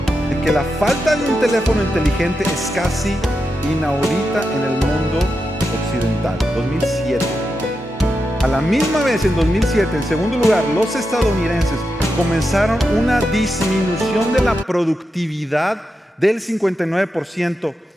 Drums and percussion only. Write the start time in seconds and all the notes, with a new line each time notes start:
0.07 kick, ride
0.47 ride
0.87 snare, ride
1.26 ride
1.47 snare
1.66 kick, ride
2.05 kick, ride
2.45 snare, ride
2.65 ride
2.84 ride
3.24 kick, ride
3.63 ride
4.03 snare, ride
4.42 ride
4.81 kick, ride
5.21 kick, ride
5.60 snare, ride
6.01 ride
6.40 kick, ride
6.80 ride
7.20 snare, ride
7.59 ride
8.00 kick, ride
8.40 kick, ride
8.80 snare, ride
9.01 ride
9.22 ride
9.41 kick
9.62 kick, ride
10.02 ride
10.43 snare, ride
10.82 ride
11.21 kick, ride
11.61 kick, ride
12.01 snare, ride
12.42 ride
12.81 kick, ride
13.20 ride
13.61 snare, ride
13.99 ride
14.20 snare
14.38 kick, ride
14.58 ride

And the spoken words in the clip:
en que la falta de un teléfono inteligente es casi inaudita en el mundo occidental. 2007. A la misma vez, en 2007, en segundo lugar, los estadounidenses comenzaron una disminución de la productividad del 59%